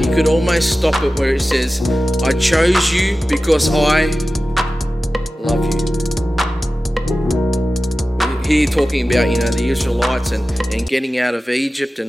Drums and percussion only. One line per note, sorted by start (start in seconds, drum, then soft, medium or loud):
0.03 closed hi-hat medium
0.26 closed hi-hat medium
0.49 closed hi-hat medium
0.56 closed hi-hat medium
0.64 closed hi-hat soft
0.72 closed hi-hat medium
0.94 clap loud
0.94 closed hi-hat medium
1.17 closed hi-hat medium
1.40 closed hi-hat medium
1.51 cross-stick loud
1.62 closed hi-hat medium
1.85 closed hi-hat medium
2.08 closed hi-hat medium
2.14 closed hi-hat medium
2.19 closed hi-hat medium
2.25 closed hi-hat medium
2.31 closed hi-hat medium
2.53 closed hi-hat medium
2.76 clap loud
2.76 closed hi-hat medium
2.99 closed hi-hat medium
3.21 closed hi-hat soft
3.29 cross-stick loud
3.29 closed hi-hat medium
3.37 closed hi-hat medium
3.44 closed hi-hat medium
3.44 open hi-hat medium
3.52 closed hi-hat medium
3.59 closed hi-hat soft
3.67 closed hi-hat medium
3.90 closed hi-hat medium
4.12 closed hi-hat medium
4.20 closed hi-hat medium
4.28 closed hi-hat soft
4.35 closed hi-hat medium
4.58 clap loud
4.58 closed hi-hat medium
4.81 closed hi-hat medium
5.03 closed hi-hat medium
5.15 cross-stick loud
5.26 closed hi-hat medium
5.49 closed hi-hat medium
5.72 closed hi-hat medium
5.79 closed hi-hat medium
5.87 closed hi-hat soft
5.94 closed hi-hat soft
6.00 closed hi-hat medium
6.06 closed hi-hat medium
6.11 closed hi-hat medium
6.17 closed hi-hat medium
6.40 clap loud
6.40 closed hi-hat medium
6.62 closed hi-hat medium
6.85 closed hi-hat medium
6.97 cross-stick loud
7.08 closed hi-hat medium
7.31 closed hi-hat medium
7.53 closed hi-hat medium
7.76 closed hi-hat medium
7.84 closed hi-hat medium
7.91 closed hi-hat soft
7.99 closed hi-hat medium
8.22 clap loud
8.22 closed hi-hat medium
8.44 closed hi-hat medium
8.67 closed hi-hat medium
8.78 cross-stick loud
8.90 closed hi-hat medium
9.12 closed hi-hat medium
9.35 closed hi-hat medium
9.41 closed hi-hat medium
9.46 closed hi-hat medium
9.52 closed hi-hat medium
9.58 closed hi-hat medium
9.81 closed hi-hat medium
10.03 clap loud
10.03 closed hi-hat medium
10.26 closed hi-hat medium
10.49 closed hi-hat soft
10.56 cross-stick medium
10.56 closed hi-hat medium
10.64 closed hi-hat medium
10.71 closed hi-hat medium
10.71 open hi-hat medium
10.79 closed hi-hat medium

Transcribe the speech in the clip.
You could almost stop it where it says, I chose you because I love you. We're here talking about, you know, the Israelites and, and getting out of Egypt and